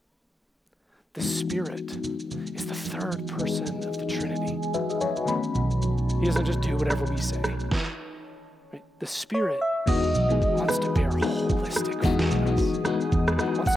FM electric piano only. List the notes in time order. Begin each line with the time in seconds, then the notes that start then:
1.20 E3 G#3 B3
1.24 D#4 F#4
3.36 E3 G#3 B3
3.41 D#4 G#4
4.74 F#4 B4 E5
4.90 G#4 D#5
5.01 G#4 C#5 G#5
5.17 F#4 B4
5.25 D3 A3 B3 B5
5.30 D#3 C#4 F#4
9.86 E3 G#3 B3 D#4 F#4
10.29 E3 G#3 B3 D#4 G#4
10.67 E3 G#3 B3 D#4 G#4
11.21 E3 G#3 B3 D#4 F#4
12.02 E3 G#3 B3 D#4 F#4
12.45 E3 G#3 B3 D#4 F#4
12.83 E3 G#3 B3 D#4 F#4
13.38 E3 G#3 B3 D#4 F#4